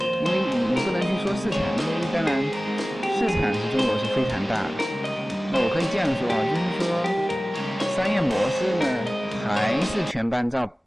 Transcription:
Already playing: clean electric guitar D#3
0.00 fingered electric bass A#1, clean electric guitar D#2 F4 C5, kick, ride
0.13 kick
0.26 fingered electric bass G#1, overdriven electric guitar G#3 C4 D#4 G#4 C5, clean electric guitar C5, kick, ride
0.40 fingered electric bass G#1
0.52 fingered electric bass G#1, ride
0.65 fingered electric bass G#2
0.76 clean electric guitar A#4, snare, ride
0.89 fingered electric bass G1
1.01 clean electric guitar D#5, ride
1.15 fingered electric bass G1
1.27 fingered electric bass C2, kick, ride
1.52 fingered electric bass C2, overdriven electric guitar G#3 C4 D#4 G#4 C5, clean electric guitar C#5, ride
1.65 fingered electric bass D#2
1.77 overdriven electric guitar G#3 C4 D#4 G#4 C5, clean electric guitar D#5, snare, ride
2.02 fingered electric bass D#2, kick, ride
2.27 overdriven electric guitar G#3 C4 D#4 G#4 C5, clean electric guitar G#4, kick, ride
2.41 fingered electric bass G#1
2.52 fingered electric bass G#1, clean electric guitar A#4, ride
2.66 fingered electric bass G#2
2.78 snare, ride
2.91 fingered electric bass D#2
3.03 clean electric guitar G4, ride
3.16 fingered electric bass G#2
3.28 fingered electric bass D#2, clean electric guitar G#4, kick, ride
3.53 overdriven electric guitar G#3 C4 D#4 G#4 C5, ride
3.79 overdriven electric guitar G#3 C4 D#4 G#4 C5, clean electric guitar C5, snare, ride
4.03 clean electric guitar C5, kick, ride
4.17 fingered electric bass C#2
4.29 fingered electric bass D#2, overdriven electric guitar D#3 G3 A#3 D#4 G4 C#5, kick, ride
4.41 fingered electric bass D#2
4.54 fingered electric bass D#2, ride
4.65 fingered electric bass D#3
4.79 clean electric guitar A#4, snare, ride
4.91 fingered electric bass C#2
5.04 clean electric guitar D#5, ride
5.16 fingered electric bass C#2
5.30 fingered electric bass G2, kick, ride
5.54 fingered electric bass G2, overdriven electric guitar D#3 G3 A#3 D#4 G4 C#5, clean electric guitar C5, ride
5.66 fingered electric bass A#1
5.79 overdriven electric guitar D#3 G3 A#3 D#4 G4 C#5, clean electric guitar C#5, snare, ride
6.05 fingered electric bass A#1, kick, ride
6.30 overdriven electric guitar D#3 G3 A#3 D#4 G4 C#5, clean electric guitar G4, kick, ride
6.42 fingered electric bass D#2
6.54 fingered electric bass D#2, clean electric guitar A#4, ride
6.67 fingered electric bass D#3
6.80 snare, ride
6.92 fingered electric bass A#1
7.04 clean electric guitar G4, ride
7.17 fingered electric bass D#3
7.29 fingered electric bass A#1, clean electric guitar A#4, kick, ride
7.54 fingered electric bass C#2, overdriven electric guitar D#3 G3 A#3 D#4 G4 C#5, ride
7.79 fingered electric bass C2, overdriven electric guitar D#3 G3 A#3 D#4 G4 C#5, clean electric guitar C#5, snare, ride
8.05 fingered electric bass A#1, clean electric guitar C#5, kick, ride
8.30 fingered electric bass G#1, overdriven electric guitar G#3 C4 D#4 G#4 C5, clean electric guitar C5, kick, crash
8.44 fingered electric bass G#1
8.56 fingered electric bass G#1, ride
8.70 fingered electric bass G#2
8.81 clean electric guitar A#4, snare, ride
8.94 fingered electric bass G1
9.06 clean electric guitar D#5, ride
9.19 fingered electric bass G1
9.31 fingered electric bass C2, kick, ride
9.56 fingered electric bass C2, overdriven electric guitar G#3 C4 D#4 G#4 C5, clean electric guitar C#5, ride
9.70 fingered electric bass D#2
9.81 overdriven electric guitar G#3 C4 D#4 G#4 C5, clean electric guitar D#5, snare, ride
10.07 fingered electric bass D#2, kick, ride

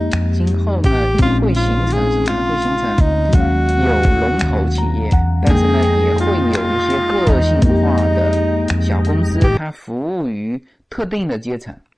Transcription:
Already playing: fm electric piano G#3 A#3 D#4 G4, tenor saxophone D#4
0.12 fingered electric bass F2, finger snap, closed hi-hat
0.47 closed hi-hat
0.84 fingered electric bass A1, tenor saxophone G4, kick, closed hi-hat
1.14 fm electric piano G#3, closed hi-hat
1.19 fingered electric bass A#1, fm electric piano C4 C#4, tenor saxophone F4, kick
1.27 fm electric piano D#4
1.55 tenor saxophone F4, closed hi-hat
1.91 tenor saxophone G#4, closed hi-hat
2.26 tenor saxophone F4, finger snap, closed hi-hat
2.62 closed hi-hat
2.98 fingered electric bass D2, tenor saxophone D#4, kick, closed hi-hat
3.29 fm electric piano F#3, closed hi-hat
3.33 fingered electric bass D#2, fm electric piano G#3 C#4, tenor saxophone F#4, kick
3.40 fm electric piano F5
3.69 closed hi-hat
4.03 kick, closed hi-hat
4.39 fingered electric bass D#2, finger snap, closed hi-hat
4.75 fm electric piano A#5, closed hi-hat
5.11 fingered electric bass E2, fm electric piano F#5, kick, closed hi-hat
5.43 fm electric piano G3 A#3, closed hi-hat
5.47 fingered electric bass F2, tonewheel organ G#3 D#5 G5 A#5, fm electric piano G#3 D#4, tenor saxophone G#4, kick
5.54 fm electric piano G5
5.83 closed hi-hat
6.18 tenor saxophone F4, closed hi-hat
6.53 tenor saxophone F4, finger snap, closed hi-hat
6.90 closed hi-hat
7.27 fingered electric bass E2, tenor saxophone D#4, kick, closed hi-hat
7.58 fm electric piano G#3, closed hi-hat
7.62 fingered electric bass F2, fm electric piano A#3, tenor saxophone D#4, kick
7.67 fm electric piano D#4 G4
7.98 closed hi-hat
8.33 closed hi-hat
8.68 fingered electric bass F2, finger snap, closed hi-hat
9.05 closed hi-hat
9.41 fingered electric bass A1, tenor saxophone G4, kick, closed hi-hat

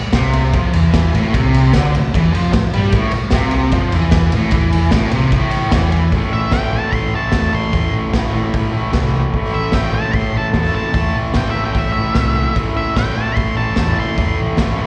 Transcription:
0.13 picked electric bass C2, distorted electric guitar C3, kick, snare, ride
0.33 ride
0.53 picked electric bass F2, distorted electric guitar F3, kick, ride
0.73 picked electric bass E2, distorted electric guitar E3, ride
0.94 kick, snare, ride
1.13 picked electric bass A1, distorted electric guitar A2, ride
1.34 picked electric bass C2, distorted electric guitar C3, kick, ride
1.54 ride
1.74 picked electric bass D2, distorted electric guitar D3, kick, snare, ride
1.95 picked electric bass A1, distorted electric guitar A2, ride
2.14 picked electric bass E2, distorted electric guitar E3, kick, ride
2.33 picked electric bass F2, distorted electric guitar F3, ride
2.53 picked electric bass A1, distorted electric guitar A2, kick, snare, ride
2.73 picked electric bass G2, distorted electric guitar G3, ride
2.92 picked electric bass A1, distorted electric guitar A2, kick, ride
3.11 muted picked electric bass stroke, muted distorted electric guitar stroke, ride
3.31 picked electric bass C2, distorted electric guitar C3, kick, snare, ride
3.51 ride
3.71 picked electric bass F2, distorted electric guitar F3, kick, ride
3.92 picked electric bass E2, distorted electric guitar E3, ride
4.11 kick, snare, ride
4.32 picked electric bass A1, distorted electric guitar A2, ride
4.51 picked electric bass E2, distorted electric guitar E3, kick, ride
4.72 ride
4.91 picked electric bass A1, distorted electric guitar A2, kick, snare, ride
5.11 picked electric bass C2, distorted electric guitar C3, ride
5.32 picked electric bass A1, distorted electric guitar A2, kick, ride
5.51 ride
5.72 picked electric bass E2, distorted electric guitar E3, kick, snare, ride
5.92 ride
6.12 picked electric bass A1, distorted electric guitar A2 E3, kick, open hi-hat
6.17 distorted electric guitar A3
6.33 picked electric bass A1, lead electric guitar E5
6.52 picked electric bass A1, distorted electric guitar A2 E3, lead electric guitar G5, kick, snare, open hi-hat
6.56 distorted electric guitar A3
6.73 picked electric bass A1, distorted electric guitar A3, lead electric guitar A5
6.78 distorted electric guitar E3
6.92 picked electric bass A1, lead electric guitar C6, kick, open hi-hat
7.14 picked electric bass A1, distorted electric guitar A3, lead electric guitar A5
7.18 distorted electric guitar E3
7.32 picked electric bass E2, distorted electric guitar A2, kick, snare, open hi-hat
7.37 distorted electric guitar E3 A3
7.52 picked electric bass A1, lead electric guitar C6
7.73 picked electric bass E2, distorted electric guitar A2 E3, kick, open hi-hat
7.77 distorted electric guitar A3
7.93 picked electric bass A1
8.13 picked electric bass A1, distorted electric guitar A2 E3 A3, kick, snare, open hi-hat
8.33 picked electric bass A1, distorted electric guitar E3 A3
8.54 picked electric bass A1, kick, open hi-hat
8.73 picked electric bass A1, distorted electric guitar E3 A3
8.92 picked electric bass C2, distorted electric guitar A2 E3 A3, kick, snare, open hi-hat
9.33 picked electric bass A1, distorted electric guitar A2 E3 A3, kick, open hi-hat
9.53 picked electric bass A1, lead electric guitar E5
9.72 picked electric bass A1, distorted electric guitar A2 E3, lead electric guitar G5, kick, snare, open hi-hat
9.77 distorted electric guitar A3
9.92 picked electric bass A1, distorted electric guitar A3, lead electric guitar A5
9.97 distorted electric guitar E3
10.13 picked electric bass A1, lead electric guitar C6, kick, open hi-hat
10.34 picked electric bass A1, distorted electric guitar E3 A3, lead electric guitar A5
10.53 picked electric bass E2, distorted electric guitar A2 E3 A3, kick, snare, open hi-hat
10.74 picked electric bass A1, lead electric guitar A5
10.93 picked electric bass E2, distorted electric guitar A2 E3 A3, kick, open hi-hat
11.15 picked electric bass A1
11.34 picked electric bass A1, distorted electric guitar A2 E3, lead electric guitar G5, kick, snare, open hi-hat
11.38 distorted electric guitar A3
11.51 distorted electric guitar A3, lead electric guitar E5
11.57 picked electric bass A1, distorted electric guitar E3
11.65 lead electric guitar G5
11.74 picked electric bass A1, lead electric guitar E5, kick, open hi-hat
11.93 picked electric bass A1, distorted electric guitar A3, lead electric guitar E5
11.99 distorted electric guitar E3
12.14 picked electric bass C2, distorted electric guitar A2 E3, kick, snare, open hi-hat
12.18 distorted electric guitar A3
12.53 picked electric bass A1, distorted electric guitar A2 E3 A3, kick, open hi-hat
12.77 picked electric bass A1, lead electric guitar E5
12.96 picked electric bass A1, distorted electric guitar A2 E3 A3, lead electric guitar G5, kick, snare, open hi-hat
13.15 picked electric bass A1, distorted electric guitar E3 A3, lead electric guitar A5
13.35 picked electric bass A1, lead electric guitar C6, kick, open hi-hat
13.57 picked electric bass A1, distorted electric guitar A3, lead electric guitar A5
13.62 distorted electric guitar E3
13.76 picked electric bass E2, distorted electric guitar A2 E3, kick, snare, open hi-hat
13.81 distorted electric guitar A3
13.97 picked electric bass A1, lead electric guitar C6
14.17 picked electric bass E2, distorted electric guitar A2 E3 A3, kick, open hi-hat
14.40 picked electric bass A1
14.57 picked electric bass A1, distorted electric guitar A2 E3, kick, snare, open hi-hat
14.62 distorted electric guitar A3
14.78 picked electric bass A1, distorted electric guitar A3
14.82 distorted electric guitar E3

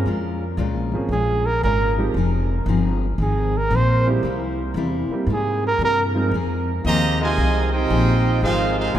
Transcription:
0.06 upright bass F2, steel-string acoustic guitar A#2 G#3 C#4 F4
0.57 upright bass C#2, steel-string acoustic guitar A#2 G#3 C#4 F4
0.74 upright bass A#1
0.92 upright bass G#1, grand piano F3 A#3 C4 C#4 G#4
1.09 upright bass A#1, steel-string acoustic guitar A#2 G#3, trumpet G#4
1.13 steel-string acoustic guitar C#4 F4
1.46 trumpet A#4
1.63 upright bass G#1, steel-string acoustic guitar A#2 G#3 C#4 F4, trumpet A#4
1.98 grand piano F3 G#3 C4 D#4 G4
2.14 upright bass F1, steel-string acoustic guitar F3 C4 D#4
2.19 steel-string acoustic guitar G#4
2.66 upright bass G1, steel-string acoustic guitar F3 C4 D#4
2.70 steel-string acoustic guitar G#4
3.18 upright bass G#1, steel-string acoustic guitar F3 C4 D#4 G#4, trumpet G#4
3.57 trumpet A#4
3.71 upright bass A#1, steel-string acoustic guitar F3 C4 D#4 G#4
3.76 trumpet C5
4.07 grand piano G3 A#3 C4 E4 G4
4.23 upright bass C2, steel-string acoustic guitar C3 G3 A#3 E4
4.74 upright bass E2, steel-string acoustic guitar C3 G3 A#3 E4
5.09 grand piano G3 A#3 C4 E4, muted upright bass stroke
5.13 grand piano G4
5.27 upright bass G#2, steel-string acoustic guitar C3 G3 A#3 E4
5.33 trumpet G#4
5.67 trumpet A#4
5.79 upright bass G2, steel-string acoustic guitar C3 G3 A#3 E4
5.85 trumpet A#4
6.15 grand piano F3 G#3 C4 D#4 A#4
6.31 upright bass F2, steel-string acoustic guitar F3 C4 D#4 G#4
6.84 upright bass D#2, steel-string acoustic guitar F3 C4 D#4 G#4, trombone section A#3, trumpet section G4 C5 D#5 A#5
7.20 trombone section C3 D#3 G#3 C4 F4, trumpet section F4 C5 D#5 G#5
7.38 upright bass C2, steel-string acoustic guitar F3 C4 D#4 G#4
7.72 trombone section C4 D#4 G4, trumpet section F4 C5 D#5 G5
7.90 upright bass A#1, steel-string acoustic guitar F3 C4 D#4 G#4
8.41 upright bass G#1, trombone section D#3 G#3 C4 F4, steel-string acoustic guitar F3 C4 D#4 G#4, trumpet section D#4 G#4 C5 F5
8.76 trombone section G#3 C4 F4, trumpet section D#4 G#4 C5 F5
8.93 upright bass G1, trombone section C3 D#3 G#3, trumpet section F4 C5 G#5

